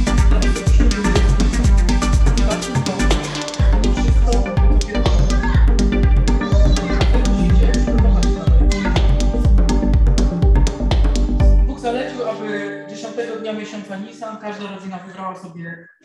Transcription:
0.07 fm bass G1, synth stab G3 D4 D5, synth pluck A#3, shaker
0.18 synth pluck G3, kick, high woodblock, shaker
0.31 synth pluck F3, low bongo
0.42 fm bass G1, synth pluck G4, closed hi-hat, ride
0.56 synth stab G3 D4 D5, shaker
0.67 kick, shaker
0.80 fm bass A#1, synth pluck A#3, low bongo
0.91 synth pluck G3, closed hi-hat, ride
1.04 fm bass G1, synth pluck F3, synth stab G3 D4 D5, high woodblock, shaker
1.15 synth pluck G4, kick, snare, shaker
1.29 low conga, shaker
1.40 fm bass G1, closed hi-hat, ride, low bongo
1.53 fm bass G1, synth pluck A#3, shaker
1.64 synth pluck G3, kick, shaker
1.78 synth pluck F3, shaker
1.89 fm bass G1, synth pluck G4, closed hi-hat, ride, high woodblock
2.02 fm bass G1, synth stab G3 D4 D5, shaker
2.13 kick, shaker
2.26 synth pluck A#3, low bongo, low conga, shaker
2.37 fm bass G1, synth pluck G3, closed hi-hat, ride
2.51 synth pluck F3, synth stab G3 D4 D5, shaker
2.62 synth pluck G4, shaker
2.75 low conga, high woodblock, shaker
2.86 synth pluck G3, closed hi-hat, ride, low bongo
2.99 fm bass G1, synth stab G3 D4 D5, synth pluck G3, shaker
3.11 synth pluck D3, snare, shaker
3.24 shaker
3.35 synth pluck D4, closed hi-hat
3.42 closed hi-hat
3.48 closed hi-hat
3.54 closed hi-hat
3.59 synth pluck G3, ambient pad D4, synth texture G4, kick
3.73 synth pluck F3, ambient pad D5, low bongo, high woodblock
3.80 fm bass G1, ambient pad G4, synth pluck G4, closed hi-hat
3.97 fm bass G1, synth stab G3 D4 D5
4.05 ambient pad G5, kick
4.22 synth pluck A#3
4.32 fm bass G1, synth pluck G3, closed hi-hat
4.46 synth pluck F3, synth stab G3 D4 D5
4.57 synth pluck G4, kick, high woodblock
4.70 fm bass A#1
4.81 closed hi-hat
4.94 fm bass G1, synth stab G3 D4 D5, synth pluck A#3
5.06 synth pluck G3, kick, snare
5.19 synth pluck F3, low conga
5.30 fm bass G1, synth pluck G4, closed hi-hat
5.43 fm bass G1, high woodblock
5.55 kick
5.68 synth pluck A#3, low bongo
5.79 fm bass G1, synth pluck G3, closed hi-hat
5.92 fm bass G1, synth pluck F3, synth stab G3 D4 D5
6.03 synth pluck G4, kick
6.17 low conga
6.28 fm bass G1, closed hi-hat, low bongo, high woodblock
6.41 synth stab G3 D4 D5, synth pluck A#3
6.52 synth pluck G3, kick
6.65 fm bass A#1, synth pluck F3, low conga
6.77 synth pluck G4, closed hi-hat, low bongo
6.90 fm bass G1, synth stab G3 D4 D5
7.01 kick, snare
7.14 synth pluck A#3, low bongo, high woodblock
7.25 fm bass G1, synth pluck G3, closed hi-hat
7.39 fm bass G1, synth pluck F3
7.50 synth pluck G4, kick
7.63 low bongo
7.74 fm bass G1, closed hi-hat
7.87 fm bass G1, synth stab G3 D4 D5, synth pluck A#3
7.98 synth pluck G3, kick, high woodblock
8.12 synth pluck F3
8.23 fm bass G1, synth pluck G4, closed hi-hat
8.36 synth stab G3 D4 D5
8.47 kick
8.60 fm bass A#1, synth pluck A#3
8.72 synth pluck G3, closed hi-hat
8.85 fm bass G1, synth pluck F3, synth stab G3 D4 D5, high woodblock
8.96 synth pluck G4, kick, snare
9.09 low conga
9.20 fm bass G1, closed hi-hat
9.34 fm bass G1, synth pluck A#3
9.45 synth pluck G3, kick
9.58 synth pluck F3, low bongo
9.69 fm bass G1, synth pluck G4, closed hi-hat, high woodblock
9.82 fm bass G1, synth stab G3 D4 D5
9.94 kick
10.07 synth pluck A#3, low conga
10.18 fm bass G1, synth pluck G3, closed hi-hat, low bongo
10.31 synth pluck F3, synth stab G3 D4 D5
10.42 synth pluck G4, kick
10.56 fm bass A#1, low conga, high woodblock
10.67 synth pluck G3, closed hi-hat, low bongo
10.80 fm bass G1, synth pluck G3, synth stab G3 D4 D5
10.91 synth pluck G3, kick, snare
11.04 low bongo
11.15 fm bass G1, synth pluck G3, closed hi-hat
11.29 fm bass G1
11.40 fm bass G1, synth pluck G3, synth stab G3 D4 D5, ambient pad D4, kick
11.48 ambient pad G4
11.55 ambient pad D5
11.62 ambient pad G5

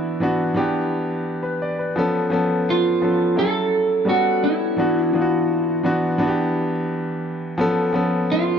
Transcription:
Already playing: grand piano E3 B3 D4 E4 F#4, clean electric guitar E4
0.20 grand piano E3 B3 D4 F#4
0.54 grand piano E3 B3 D4 G4
1.43 grand piano B4
1.62 grand piano D5
1.79 grand piano B4
1.96 grand piano F3 B3 C#4 A4
2.30 grand piano F3 B3 C#4 A4
2.70 clean electric guitar F4
3.02 grand piano F3 B3 C#4 A4
3.36 grand piano F#3 C#4 E4 G#4, clean electric guitar A4
3.45 grand piano A4
4.05 grand piano G3 B3 C#4 F#4 A4
4.09 clean electric guitar F#4
4.44 clean electric guitar E4
4.77 grand piano E3 B3 D4 F#4
5.13 grand piano E3 B3 D4 F4
5.21 grand piano F#4
5.83 grand piano E3 B3 D4 F#4
6.18 grand piano E3 B3 D4 F#4
6.27 grand piano G4
7.58 grand piano F3 B3 C#4 A4
7.93 grand piano F3 B3 C#4 A4
8.32 clean electric guitar F4

